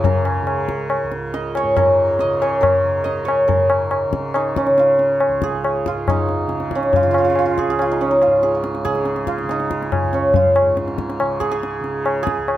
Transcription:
Already playing: tanpura C#2 G#2 C#3, santur G#4 C#5 D#5 F5
0.04 santur A#4, tabla tin, tabla ge
0.25 tabla na
0.42 tanpura C#3
0.47 tabla na
0.69 tabla ke
0.90 tabla na
1.03 tanpura C#2
1.12 tabla te
1.34 santur D#5, tabla te
1.55 santur C#5, tabla na
1.63 tanpura G#2
1.77 santur A#4, tabla na, tabla ge
2.19 santur D#5, tabla te
2.23 tanpura C#3
2.42 santur C#5, tabla na
2.61 santur A#4, tabla na, tabla ge
2.84 tanpura C#3
3.04 santur D#5, tabla te
3.25 santur C#5, tabla na
3.48 tanpura G#2, santur A#4, tabla tin, tabla ge
3.70 tabla na
3.91 tabla na
4.10 tanpura C#3, tabla ke
4.34 santur D#4, tabla na
4.56 santur C#4, tabla ke
4.67 tanpura C#3, tabla te
4.78 santur F4, tabla te
4.99 tabla te
5.20 tabla na
5.28 tanpura C#2
5.42 santur G#4, tabla ke
5.64 tabla na
5.86 tanpura G#2, santur F4, tabla ke
6.08 santur D#4, tabla na, tabla ge
6.29 tabla te
6.47 tanpura C#3, tabla te
6.60 tabla te
6.71 tabla ke
6.75 santur C#4
6.83 tabla te
6.93 santur F4, tabla tin, tabla ge
7.03 santur F4
7.07 tanpura C#3
7.11 santur F4, tabla na
7.18 santur F4
7.25 santur F4
7.30 santur F4
7.35 santur F4, tabla na
7.46 santur F4
7.58 santur G#4, tabla ke
7.67 tanpura C#2, santur G#4
7.79 santur F4, tabla na
7.91 santur D#4
8.01 santur C#4, tabla te
8.11 santur D#4
8.22 santur F4, tabla te
8.26 tanpura G#2
8.43 santur G#4, tabla te
8.55 santur F4
8.64 tabla te
8.75 tabla te
8.85 tanpura C#3, santur G#4, tabla ke
8.95 tabla te
9.05 tabla te
9.16 tabla te
9.27 santur F4, tabla ke
9.38 tabla te
9.44 tanpura C#3
9.49 santur D#4, tabla te
9.60 tabla te
9.71 tabla ke
9.82 tabla te
9.92 tabla na, tabla ge
10.03 tanpura C#2
10.13 santur C#4, tabla te
10.34 santur F4, tabla tin, tabla ge
10.56 tabla na
10.61 tanpura G#2
10.77 tabla te
10.88 tabla te
10.98 tabla ke
11.10 tabla te
11.20 tanpura C#3, tabla na
11.40 santur G#4, tabla ke
11.51 santur G#4, tabla te
11.63 tabla te
11.80 tanpura C#3
11.84 tabla te
12.06 tabla na
12.23 santur G#4
12.27 tabla ke
12.38 tanpura C#2
12.48 tabla na

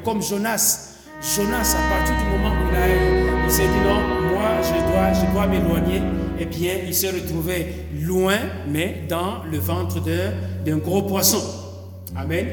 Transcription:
1.10 sub bass B1, string section D#3, synth drone B3 F#4, cello D#4
1.44 string section B3
2.27 string section F#4
2.45 string section A#4
2.73 cello F#4
3.28 cello D#4
4.37 sub bass B1, string section E3, cello E4
4.51 string section G#3
4.93 vibraphone F#3
5.45 cello C#4
5.84 string section B4
6.01 vibraphone D#4 E4
6.53 cello B3

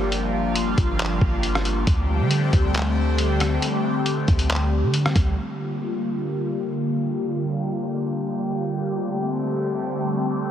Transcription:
Already playing: 808-style bass G1, analog synth pad F3 G3 A#3 D4
0.12 analog synth pad F4, closed hi-hat
0.56 closed hi-hat
0.78 808-style bass G1, kick, closed hi-hat
0.99 clap, closed hi-hat
1.21 808-style bass G1, kick
1.43 closed hi-hat
1.55 cross-stick
1.65 closed hi-hat
1.87 808-style bass D2, analog synth pad D3 G3 A3 C4 G4, kick, closed hi-hat
2.20 808-style bass D3
2.31 closed hi-hat
2.53 808-style bass D2, kick, closed hi-hat
2.74 clap, closed hi-hat
3.18 closed hi-hat
3.40 cross-stick, closed hi-hat
3.62 closed hi-hat
4.06 closed hi-hat
4.28 808-style bass D2, kick, closed hi-hat
4.39 closed hi-hat
4.50 clap, closed hi-hat
4.83 808-style bass D3
4.94 closed hi-hat
5.06 cross-stick
5.16 808-style bass D2, kick, closed hi-hat
5.37 analog synth pad D3 G3 A#3 F4 G4
8.88 analog synth pad D3 A3 C4

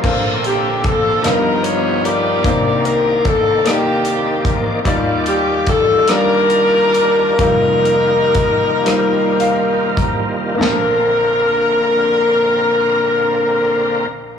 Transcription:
0.02 grand piano A#1 A#2 A#3 D4 A4, tonewheel organ D3 A#3 C4 A4, kick, crash
0.06 grand piano C5
0.44 saxophone section G4, closed hi-hat
0.84 saxophone section A4, kick, closed hi-hat
1.22 grand piano G1 G2 G3 B3 D#4 F4, tonewheel organ F3 B3 D#4 G4, saxophone section D#4 F4 A#4, closed hi-hat
1.26 cross-stick
1.64 saxophone section C#5, closed hi-hat
2.05 saxophone section G4 A#4 D5, closed hi-hat
2.42 grand piano C2 C3 A#3 D4 D#4, tonewheel organ D#3 A#3 C4 D5, kick, closed hi-hat
2.47 grand piano C5
2.85 saxophone section A#4, closed hi-hat
3.25 saxophone section A4, kick, closed hi-hat
3.64 grand piano A#3 D#4 A#4 D5, saxophone section A#3, cross-stick, closed hi-hat
3.68 saxophone section D#4 G4
4.05 closed hi-hat
4.45 kick, closed hi-hat
4.84 grand piano D#2 D#3 G3 D#4 F4 D5, tonewheel organ D#3 G3 E4 D5, kick, closed hi-hat
4.91 tonewheel organ F4
5.26 saxophone section G4, closed hi-hat
5.67 saxophone section A4, kick, closed hi-hat
6.08 grand piano G3 D4 F4 D5, saxophone section D4 G4 A#4, cross-stick, closed hi-hat
6.50 closed hi-hat
6.94 closed hi-hat
7.38 grand piano F1 F2 G3 D#4 F4 A#4, tonewheel organ D#3 G3 A#3 F4, saxophone section D#4 G4 A#4, kick, closed hi-hat
7.85 closed hi-hat
8.35 kick, closed hi-hat
8.85 grand piano G3 D#4 F4 C5, cross-stick, closed hi-hat
9.40 grand piano F5, closed hi-hat
9.97 grand piano A#5, kick, closed hi-hat
10.55 tonewheel organ D3 A#3 C4, grand piano A#3 D4
10.59 grand piano A#1 A5, tonewheel organ A#4, saxophone section A#4, snare
10.64 grand piano C5

